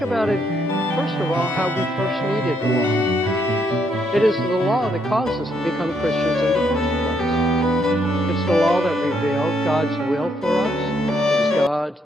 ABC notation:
X:1
M:6/8
L:1/16
Q:3/8=93
K:Clyd
V:1 name="Violin"
D6 B,6 | C12 | [K:D] D6 E6 | E6 E2 F2 G2 |
B2 A4 d4 c2 | B2 A4 G4 B2 | B2 A4 d2 B4 | A8- A2 z2 |
B2 A4 d4 c2 |]
V:2 name="Violin"
B2 d4 a2 g4 | f4 e2 d2 c4 | [K:D] e2 f4 e4 d2 | c8- c2 z2 |
D2 C4 F4 E2 | ^D2 C4 B,4 =D2 | D2 C4 G2 D4 | C8- C2 z2 |
D2 C4 F4 E2 |]
V:3 name="Viola"
G6 D6 | E12 | [K:D] F6 G6 | E8- E z3 |
z2 D6 D4 | B,2 B,4 B,2 B,4 | D6 D6 | C6 D2 C2 B,2 |
A,2 F,2 A,2 F,2 A,2 F,2 |]
V:4 name="Cello" clef=bass
G,,2 C,2 E,2 G,2 E,2 D,2 | C,2 D,2 B,,2 C,2 D,2 C,2 | [K:D] B,,2 A,,2 F,,2 G,,2 A,,2 B,,2 | A,,2 C,2 B,,2 C,2 A,,2 B,,2 |
D,,6 D,,6 | ^D,,6 E,,6 | F,,6 G,,6 | A,,8- A,,2 z2 |
D,,12 |]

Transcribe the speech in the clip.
about it, first of all, how we first needed the law. It is the law that caused us to become Christians in the first place. It's the law that revealed God's will for us. It is God,